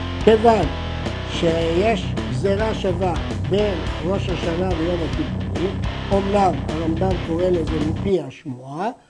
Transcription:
0.00 0.18 F1 loud
0.00 0.20 F2 loud
0.00 0.21 C3 loud
0.00 0.19 F3 loud
0.00 0.21 F3 loud
0.21 0.60 B0 medium
0.21 0.62 B1 medium
0.21 0.62 F#2 loud
0.21 0.63 B2 loud
0.21 kick loud
0.50 crash medium
0.63 1.02 E1 medium
0.63 1.03 E2 medium
0.63 1.04 B2 medium
0.63 1.05 E3 loud
0.63 kick loud
1.04 1.31 B0 medium
1.04 1.31 B1 medium
1.04 1.32 F#2 medium
1.04 1.32 B2 loud
1.04 snare loud
1.04 crash medium
1.31 1.46 C1 medium
1.31 1.45 C2 loud
1.31 1.46 G2 loud
1.31 snare medium
1.45 1.60 B0 medium
1.45 1.57 B1 medium
1.45 1.58 F#2 loud
1.45 snare loud
1.59 1.87 B0 medium
1.59 1.87 B1 loud
1.59 1.87 F#2 loud
1.59 1.88 B2 loud
1.59 kick loud
1.59 open hi-hat medium
1.88 2.02 B0 medium
1.88 2.00 B1 medium
1.88 2.01 F#2 medium
2.02 2.16 B0 medium
2.02 2.16 B1 medium
2.02 2.16 F#2 medium
2.16 2.30 D1 medium
2.16 2.30 D2 loud
2.16 2.30 A2 loud
2.16 snare loud
2.16 open hi-hat medium
2.31 2.45 B0 medium
2.31 2.43 B1 medium
2.31 2.44 F#2 medium
2.45 2.59 B0 medium
2.45 2.58 B1 medium
2.45 2.59 F#2 medium
2.59 2.73 B0 medium
2.59 2.72 B1 medium
2.59 2.71 F#2 loud
2.59 kick loud
2.73 2.87 B0 medium
2.73 2.86 B1 medium
2.73 2.86 F#2 medium
2.73 open hi-hat medium
2.87 3.01 B0 medium
2.87 3.00 B1 medium
2.87 3.00 F#2 medium
3.01 3.15 B0 medium
3.01 3.15 B1 medium
3.01 3.16 F#2 medium
3.01 snare soft
3.16 3.29 E1 medium
3.16 3.29 E2 medium
3.16 3.30 B2 loud
3.16 kick loud
3.30 3.43 B0 medium
3.30 3.44 B1 medium
3.30 3.44 F#2 medium
3.30 snare loud
3.30 open hi-hat medium
3.44 3.57 B0 medium
3.44 3.57 B1 medium
3.44 3.58 F#2 medium
3.58 3.85 B0 loud
3.58 3.85 B1 medium
3.58 3.86 F#2 loud
3.58 3.86 B2 loud
3.58 kick loud
3.86 4.00 D1 medium
3.86 3.99 D2 loud
3.86 4.00 A2 loud
3.86 kick loud
3.86 open hi-hat medium
4.00 4.14 B0 medium
4.00 4.14 B1 medium
4.00 4.14 F#2 medium
4.15 4.28 B0 medium
4.15 4.28 B1 medium
4.15 4.28 F#2 medium
4.29 4.42 B0 loud
4.29 4.41 B1 loud
4.29 4.42 F#2 loud
4.29 kick loud
4.41 4.57 C1 loud
4.41 4.55 C2 loud
4.41 4.56 G2 loud
4.41 snare loud
4.41 open hi-hat medium
4.58 4.71 B0 medium
4.58 4.70 B1 medium
4.58 4.70 F#2 medium
4.71 5.10 B0 medium
4.71 5.13 B1 medium
4.71 5.13 F#2 loud
4.71 5.13 B2 loud
4.71 kick loud
4.99 open hi-hat medium
5.13 5.27 E1 loud
5.13 5.27 E2 medium
5.13 5.27 B2 medium
5.13 kick loud
5.28 5.42 B0 medium
5.28 5.39 B1 medium
5.28 5.40 F#2 medium
5.40 5.55 B1 medium
5.40 5.55 F#2 medium
5.45 5.56 B0 medium
5.55 5.70 B0 loud
5.55 5.69 B1 medium
5.55 5.70 F#2 loud
5.55 snare loud
5.55 open hi-hat medium
5.71 5.83 B0 medium
5.71 5.85 B1 medium
5.71 5.85 F#2 medium
5.83 6.10 C1 loud
5.83 6.12 C2 medium
5.83 6.12 G2 loud
5.83 6.13 C3 loud
5.83 kick loud
6.12 6.39 B0 loud
6.12 6.40 B1 loud
6.12 6.41 F#2 loud
6.12 6.41 B2 loud
6.12 kick loud
6.12 open hi-hat medium
6.42 6.54 B0 medium
6.42 6.55 B1 medium
6.42 6.56 F#2 medium
6.53 6.69 B0 medium
6.53 6.68 B1 medium
6.57 6.69 B1 medium
6.57 6.69 F#2 medium
6.68 6.83 D1 loud
6.68 6.82 D2 loud
6.68 6.82 A2 loud
6.68 snare loud
6.68 open hi-hat medium
6.84 6.97 B0 medium
6.84 6.95 B1 medium
6.84 6.95 F#2 medium
6.97 7.10 B0 medium
6.97 7.10 B1 medium
6.97 7.11 F#2 medium
7.11 7.24 B0 medium
7.11 7.25 B1 medium
7.11 7.25 F#2 medium
7.11 kick loud
7.25 7.40 B0 medium
7.25 7.38 B1 medium
7.25 7.39 F#2 medium
7.25 open hi-hat medium
7.40 7.53 B0 medium
7.40 7.53 B1 medium
7.40 7.54 F#2 medium
7.54 7.66 B0 medium
7.54 7.67 B1 medium
7.54 7.68 F#2 medium
7.54 snare soft
7.67 7.80 E1 loud
7.67 7.81 E2 medium
7.67 7.82 B2 medium
7.67 kick loud
7.81 7.96 B0 medium
7.81 7.96 B1 medium
7.81 7.96 F#2 medium
7.81 snare loud
7.81 open hi-hat medium
7.97 8.09 B0 medium
7.97 8.09 B1 medium
7.97 8.09 F#2 medium

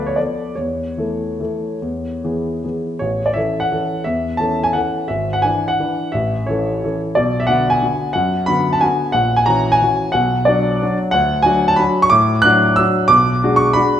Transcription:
0.00 0.18 D2 soft
0.00 0.14 F3 soft
0.00 0.14 B3 soft
0.00 0.14 A4 soft
0.00 0.19 B4 medium
0.00 0.16 D5 medium
0.07 0.17 C#5 medium
0.16 0.54 F3 soft
0.16 0.54 B3 soft
0.16 0.54 A4 soft
0.16 0.57 D5 medium
0.55 0.96 E2 soft
0.55 2.83 C#5 medium
0.98 1.35 E3 soft
0.98 1.36 A3 soft
0.98 1.36 A4 soft
1.39 1.77 E3 soft
1.39 1.78 A3 soft
1.39 1.78 A4 soft
1.82 2.22 E2 soft
2.24 2.60 E3 soft
2.24 2.61 B3 soft
2.24 2.61 G#4 soft
2.64 2.99 E3 soft
2.64 2.99 B3 soft
2.64 2.99 G#4 soft
2.99 3.36 A1 soft
2.99 3.27 C#5 medium
3.26 3.36 D5 medium
3.34 3.68 E3 soft
3.34 3.68 C#4 soft
3.34 3.69 A4 soft
3.34 3.62 E5 medium
3.60 4.05 F#5 medium
3.72 4.03 E3 soft
3.72 4.03 C#4 soft
3.72 4.03 A4 soft
4.04 4.39 E2 soft
4.04 4.39 E5 medium
4.37 4.71 E3 soft
4.37 4.72 C#4 soft
4.37 4.72 A4 soft
4.37 4.65 A5 medium
4.64 4.74 G#5 medium
4.73 5.07 E3 soft
4.73 5.07 C#4 soft
4.73 5.07 A4 soft
4.73 5.10 F#5 medium
5.08 5.43 G#1 soft
5.08 5.35 E5 medium
5.33 5.43 F#5 medium
5.42 5.77 E3 soft
5.42 5.77 D4 soft
5.42 5.77 B4 soft
5.42 5.70 G#5 medium
5.68 6.13 F#5 medium
5.80 6.11 E3 soft
5.80 6.11 D4 soft
5.80 6.11 B4 soft
6.12 6.48 A1 medium
6.12 6.47 E5 medium
6.47 6.80 E3 soft
6.47 6.80 C#4 soft
6.47 6.81 A4 soft
6.47 7.00 C#5 medium
6.84 7.14 E3 soft
6.84 7.14 C#4 soft
6.84 7.14 A4 soft
7.15 7.48 B1 medium
7.15 7.40 D5 medium
7.40 7.49 E5 medium
7.47 7.79 D3 soft
7.47 7.79 B3 soft
7.47 7.79 F#4 soft
7.47 7.73 F#5 medium
7.70 8.14 G#5 medium
7.82 8.12 D3 soft
7.82 8.13 B3 soft
7.82 8.13 F#4 soft
8.13 8.47 F#2 medium
8.13 8.47 F#5 medium
8.46 8.79 D3 soft
8.46 8.79 B3 soft
8.46 8.79 F#4 soft
8.46 8.73 B5 medium
8.73 8.82 A5 medium
8.81 9.12 D3 soft
8.81 9.12 B3 soft
8.81 9.12 F#4 soft
8.81 9.14 G#5 medium
9.12 9.46 A#1 medium
9.12 9.38 F#5 medium
9.36 9.46 G#5 medium
9.46 9.79 E3 soft
9.46 9.79 C#4 soft
9.46 9.79 F#4 soft
9.46 9.72 A#5 medium
9.72 10.15 G#5 loud
9.82 10.12 E3 soft
9.82 10.12 C#4 soft
9.82 10.12 F#4 soft
10.12 10.47 B1 medium
10.12 10.47 F#5 medium
10.45 10.78 F#3 soft
10.45 10.79 D4 medium
10.45 10.79 F#4 medium
10.45 10.97 D5 medium
10.82 11.11 F#3 soft
10.82 11.11 D4 soft
10.82 11.11 F#4 soft
11.11 11.44 D2 medium
11.11 11.44 F#5 medium
11.42 11.75 F#3 medium
11.42 11.75 D4 soft
11.42 11.76 F#4 medium
11.42 11.69 G#5 medium
11.68 11.78 A5 loud
11.76 12.08 F#3 soft
11.76 12.09 D4 soft
11.76 12.09 F#4 soft
11.76 12.03 B5 medium
12.02 12.11 C#6 loud
12.10 12.43 A2 medium
12.10 12.43 D6 loud
12.42 12.75 F#3 medium
12.42 12.75 D4 medium
12.42 12.75 F#4 medium
12.42 12.77 F#6 loud
12.76 13.08 F#3 soft
12.76 13.08 D4 medium
12.76 13.08 F#4 medium
12.76 13.10 E6 loud
13.08 13.42 B1 medium
13.08 13.59 D6 loud
13.43 13.74 G#3 medium
13.43 13.74 D4 medium
13.43 13.74 F#4 medium
13.56 13.75 C#6 loud
13.73 14.00 G#3 medium
13.73 14.00 D4 medium
13.73 14.00 F#4 medium
13.73 14.00 B5 loud

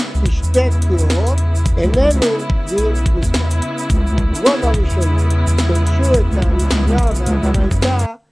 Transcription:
0.00 8.07 C#3 medium
0.00 8.07 G#3 medium
0.00 8.07 B3 medium
0.00 8.07 E4 medium
0.15 0.40 C#2 medium
0.15 shaker soft
0.26 kick loud
0.26 closed hi-hat medium
0.43 0.96 E2 medium
0.43 shaker medium
0.54 closed hi-hat medium
0.54 shaker medium
0.71 shaker soft
0.82 closed hi-hat medium
0.98 1.80 E2 medium
0.98 shaker medium
1.10 snare loud
1.10 closed hi-hat medium
1.10 shaker medium
1.27 closed hi-hat medium
1.27 shaker soft
1.38 closed hi-hat medium
1.55 shaker medium
1.66 kick loud
1.66 closed hi-hat medium
1.66 shaker medium
1.83 2.20 C#2 medium
1.83 shaker soft
1.94 kick loud
1.94 closed hi-hat soft
2.11 closed hi-hat medium
2.11 shaker medium
2.22 snare loud
2.22 closed hi-hat medium
2.22 shaker medium
2.39 shaker soft
2.50 kick loud
2.68 shaker medium
2.78 3.20 B1 medium
2.78 closed hi-hat medium
2.78 shaker medium
2.95 shaker soft
3.06 kick loud
3.06 closed hi-hat medium
3.23 3.32 E2 medium
3.23 kick medium
3.23 shaker medium
3.34 3.61 E2 medium
3.34 snare loud
3.34 closed hi-hat medium
3.34 shaker medium
3.50 closed hi-hat medium
3.50 shaker soft
3.62 closed hi-hat medium
3.78 shaker medium
3.90 4.32 C#2 medium
3.90 kick loud
3.90 closed hi-hat medium
3.90 shaker medium
4.07 shaker soft
4.18 kick loud
4.18 closed hi-hat soft
4.35 closed hi-hat medium
4.35 shaker medium
4.46 snare loud
4.46 closed hi-hat medium
4.46 shaker medium
4.62 4.89 C#2 loud
4.62 shaker soft
4.74 kick loud
4.74 closed hi-hat medium
4.90 5.45 E2 medium
4.90 shaker medium
5.01 closed hi-hat medium
5.01 shaker medium
5.18 shaker soft
5.30 closed hi-hat medium
5.47 6.29 E2 medium
5.47 shaker medium
5.58 snare loud
5.58 closed hi-hat medium
5.58 shaker medium
5.75 closed hi-hat medium
5.75 shaker soft
5.87 closed hi-hat medium
6.03 shaker medium
6.14 kick loud
6.14 closed hi-hat medium
6.14 shaker medium
6.31 6.69 C#2 medium
6.31 shaker soft
6.42 kick loud
6.42 closed hi-hat soft
6.59 closed hi-hat medium
6.59 shaker medium
6.70 6.97 C#2 loud
6.70 snare loud
6.70 closed hi-hat medium
6.70 shaker medium
6.88 shaker soft
6.98 7.25 B1 medium
6.98 kick loud
6.98 closed hi-hat medium
7.03 closed hi-hat soft
7.07 closed hi-hat soft
7.11 closed hi-hat soft
7.11 shaker medium
7.26 7.69 C#2 medium
7.26 closed hi-hat medium
7.26 shaker medium
7.43 shaker soft
7.54 kick loud
7.54 closed hi-hat medium
7.71 8.07 F#2 medium
7.71 kick medium
7.71 shaker medium
7.82 snare loud
7.82 closed hi-hat medium
7.82 shaker medium
7.99 closed hi-hat medium
7.99 shaker soft

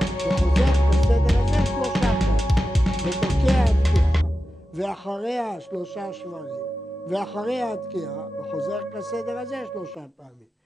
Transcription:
0.00 4.80 F#4 medium
0.00 4.20 C#5 medium
0.00 5.43 C#5 medium
0.00 5.20 G#5 medium
0.00 5.25 A#5 medium
0.00 snare medium
0.00 closed hi-hat soft
0.07 closed hi-hat medium
0.20 closed hi-hat medium
0.31 snare soft
0.37 1.28 C#2 medium
0.37 kick medium
0.37 closed hi-hat medium
0.56 snare loud
0.56 closed hi-hat medium
0.67 snare medium
0.74 closed hi-hat medium
0.92 snare soft
0.92 closed hi-hat medium
1.03 kick loud
1.29 1.65 F#1 loud
1.29 kick loud
1.29 snare medium
1.29 closed hi-hat medium
1.48 closed hi-hat soft
1.53 closed hi-hat medium
1.59 snare medium
1.66 closed hi-hat medium
1.84 closed hi-hat medium
1.95 snare medium
2.02 2.12 F#1 medium
2.02 snare loud
2.02 closed hi-hat medium
2.21 2.38 G#1 medium
2.21 snare medium
2.21 closed hi-hat medium
2.39 closed hi-hat medium
2.50 kick loud
2.57 snare medium
2.75 kick loud
2.75 closed hi-hat medium
2.86 snare medium
2.93 closed hi-hat soft
2.99 closed hi-hat medium
3.05 snare soft
3.12 closed hi-hat medium
3.23 snare medium
3.30 3.87 C#2 medium
3.30 kick medium
3.30 closed hi-hat medium
3.48 snare loud
3.48 snare medium
3.48 closed hi-hat medium
3.67 kick medium
3.67 closed hi-hat medium
3.85 4.21 D#2 loud
3.85 cross-stick medium
3.85 closed hi-hat medium
3.96 kick loud
3.96 cross-stick medium
4.14 cross-stick medium
4.21 9.95 G#3 medium
4.21 9.95 C#5 medium
4.26 9.95 D#4 medium
4.69 9.95 A#4 medium
5.15 9.95 B4 medium

